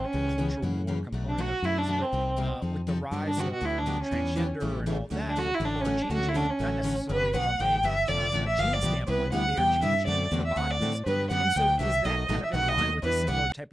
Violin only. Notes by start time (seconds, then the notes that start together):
0.04 C#4
1.29 D4
1.41 F#4
1.65 E4
1.78 D4
2.02 C4
3.27 D4
3.40 F#4
3.53 F#4
3.65 E4
3.78 D4
4.02 C#4
5.28 D4
5.38 F#4
5.54 E4
5.65 D4
5.81 C#4
6.02 D4
6.12 F#4
6.28 E4
6.36 D4
6.50 C#4
7.10 B4
7.36 F#5
7.60 G5
7.85 E5
8.08 D5
8.47 E5
8.59 F5
8.73 D5
9.09 B4
9.33 F#5
9.58 G5
9.83 E5
10.07 D5
10.45 E5
10.57 F#5
10.70 D5
11.06 B4
11.30 F#5
11.56 G5
11.80 E5
12.05 D#5
12.43 E5
12.54 F#5
12.68 D#5
13.05 B4
13.30 F#5